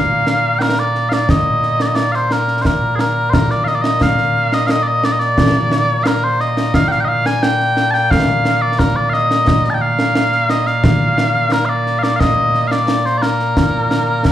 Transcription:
0.00 14.32 A#2 medium
0.00 14.32 A#3 medium
0.00 0.59 F5 loud
0.27 snare medium
0.59 0.79 A#4 medium
0.59 0.62 G5 medium
0.59 snare medium
0.79 1.09 D5 medium
0.95 snare soft
1.09 1.13 F5 medium
1.09 snare medium
1.13 1.30 D5 medium
1.29 1.82 D#5 medium
1.29 concert bass drum medium
1.29 snare medium
1.63 snare soft
1.80 1.87 D5 medium
1.80 snare medium
1.87 1.96 D#5 medium
1.96 2.12 D5 medium
1.96 snare loud
2.12 2.32 C5 medium
2.12 2.15 F5 medium
2.12 snare soft
2.31 2.62 A#4 medium
2.31 snare medium
2.48 snare soft
2.62 2.66 C5 medium
2.62 concert bass drum medium
2.62 snare medium
2.66 2.95 A#4 medium
2.95 3.00 G#4 medium
2.95 snare medium
3.00 3.30 A#4 medium
3.30 3.51 A#4 medium
3.30 3.34 C5 medium
3.30 concert bass drum medium
3.30 snare loud
3.50 3.64 D5 medium
3.50 snare soft
3.64 3.75 D#5 medium
3.64 3.68 F5 medium
3.64 snare soft
3.75 3.82 D5 medium
3.82 4.02 D#5 medium
3.82 snare medium
4.01 4.54 F5 loud
4.01 concert bass drum medium
4.01 snare medium
4.18 snare soft
4.52 4.67 D#5 loud
4.52 snare medium
4.67 4.83 D#5 loud
4.67 4.70 F5 medium
4.67 snare loud
4.83 4.88 D5 medium
4.88 5.05 D#5 loud
5.04 5.12 D5 loud
5.04 snare medium
5.12 5.20 D#5 medium
5.20 6.04 D5 loud
5.20 snare soft
5.38 concert bass drum medium
5.38 snare loud
5.72 snare medium
6.04 6.24 A#4 medium
6.04 6.07 F5 medium
6.04 snare loud
6.24 6.41 C5 medium
6.40 6.74 D#5 medium
6.40 snare soft
6.57 snare medium
6.74 6.88 F5 loud
6.74 concert bass drum medium
6.74 snare medium
6.88 7.00 F5 loud
6.88 6.91 G5 medium
6.88 snare soft
7.00 7.05 G5 medium
7.05 7.08 D#5 medium
7.05 7.26 F5 loud
7.26 7.43 G#5 loud
7.26 snare medium
7.43 7.91 G5 loud
7.43 snare loud
7.60 snare soft
7.77 snare medium
7.91 8.11 G5 loud
7.91 7.94 A5 loud
7.91 snare soft
8.11 8.62 F5 loud
8.11 concert bass drum medium
8.11 snare loud
8.45 snare medium
8.62 8.79 D5 loud
8.79 8.96 A#4 loud
8.79 concert bass drum medium
8.79 snare medium
8.96 9.10 D5 medium
9.10 9.70 D#5 loud
9.10 9.13 F5 loud
9.14 snare soft
9.31 snare medium
9.47 concert bass drum medium
9.47 snare loud
9.64 snare soft
9.70 9.74 A5 medium
9.74 9.81 G5 medium
9.81 10.50 F5 loud
9.99 snare medium
10.15 snare loud
10.32 snare soft
10.50 10.67 D#5 medium
10.50 snare medium
10.67 11.52 F5 loud
10.67 snare soft
10.84 concert bass drum medium
10.84 snare loud
11.18 snare medium
11.52 11.66 A#4 medium
11.52 snare loud
11.66 11.99 D5 medium
11.66 11.69 F5 medium
11.87 snare soft
11.99 12.03 F5 medium
12.03 12.16 D5 medium
12.03 snare medium
12.16 12.67 D#5 loud
12.16 12.20 F5 loud
12.21 concert bass drum medium
12.21 snare medium
12.54 snare soft
12.67 12.72 F5 medium
12.71 13.06 D5 medium
12.71 snare medium
12.88 snare loud
13.06 13.18 C5 medium
13.06 snare soft
13.18 13.22 D5 medium
13.22 14.32 A#4 medium
13.22 snare medium
13.40 snare soft
13.57 concert bass drum medium
13.57 snare medium
13.91 snare medium
14.25 concert bass drum medium
14.25 snare loud

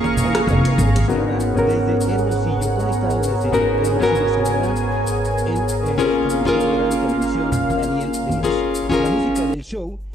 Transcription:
0.00 1.04 A#3 loud
0.00 1.05 C#4 loud
0.00 1.06 F4 medium
0.00 1.04 G#4 medium
0.00 1.06 G#4 loud
0.00 1.04 F5 medium
0.00 1.04 A#5 medium
0.00 1.05 C#6 loud
0.04 muted conga medium
0.04 shaker soft
0.17 low conga medium
0.17 shaker medium
0.35 cross-stick medium
0.35 closed hi-hat medium
0.35 shaker soft
0.47 0.61 F1 loud
0.47 shaker soft
0.65 closed hi-hat soft
0.65 shaker soft
0.78 1.02 G#1 medium
0.78 shaker medium
0.96 closed hi-hat medium
0.96 high conga medium
0.96 shaker soft
1.07 1.52 G#2 medium
1.07 1.52 B3 medium
1.07 5.94 B3 medium
1.07 1.53 C#4 medium
1.07 1.53 D#4 medium
1.07 1.53 F#4 medium
1.07 9.54 G#4 medium
1.07 5.94 A#4 medium
1.07 1.53 A#4 medium
1.07 9.54 C#5 medium
1.07 3.51 F#5 medium
1.07 shaker soft
1.40 shaker medium
1.55 3.49 G#2 medium
1.55 3.50 B3 medium
1.55 3.50 C#4 medium
1.55 3.51 F#4 medium
1.55 3.51 A#4 medium
1.55 shaker soft
1.70 shaker soft
2.01 shaker medium
2.18 shaker soft
2.31 shaker soft
2.62 shaker medium
2.80 shaker soft
2.92 shaker soft
3.10 shaker soft
3.23 shaker medium
3.41 shaker soft
3.52 3.97 G#2 medium
3.52 3.97 B3 medium
3.52 3.97 C#4 medium
3.52 3.97 D#4 medium
3.52 3.98 F#4 medium
3.52 3.98 A#4 medium
3.52 5.95 G#5 medium
3.52 shaker soft
3.85 shaker medium
4.00 5.94 G#2 medium
4.00 5.95 B3 medium
4.00 5.95 C#4 medium
4.00 5.96 F#4 medium
4.00 5.96 A#4 loud
4.00 shaker soft
4.15 shaker soft
4.45 shaker medium
4.63 shaker soft
4.76 shaker soft
5.07 shaker medium
5.25 shaker soft
5.38 shaker soft
5.56 shaker soft
5.69 shaker medium
5.86 shaker soft
5.98 9.54 A#3 medium
5.98 6.42 C#4 medium
5.98 6.42 F4 medium
5.98 6.43 G#4 medium
5.98 6.43 A#4 medium
5.98 9.54 F5 medium
5.98 shaker soft
6.30 shaker medium
6.45 8.39 C#4 medium
6.45 8.40 F4 medium
6.45 8.41 G#4 medium
6.45 8.41 A#4 loud
6.45 muted conga medium
6.45 shaker soft
6.60 shaker soft
6.91 shaker medium
7.09 shaker soft
7.22 shaker soft
7.52 muted conga soft
7.52 low conga medium
7.52 shaker medium
7.70 muted conga soft
7.70 shaker soft
7.83 shaker soft
8.01 shaker soft
8.14 shaker medium
8.29 high conga medium
8.29 shaker soft
8.43 8.87 C#4 medium
8.43 8.87 F4 medium
8.43 8.88 G#4 medium
8.43 8.88 A#4 medium
8.43 shaker soft
8.75 shaker medium
8.89 9.54 C#4 medium
8.89 9.54 F4 medium
8.89 9.54 G#4 medium
8.89 muted conga medium
8.89 shaker soft
8.94 9.54 A#4 loud
9.05 shaker soft
9.36 shaker medium

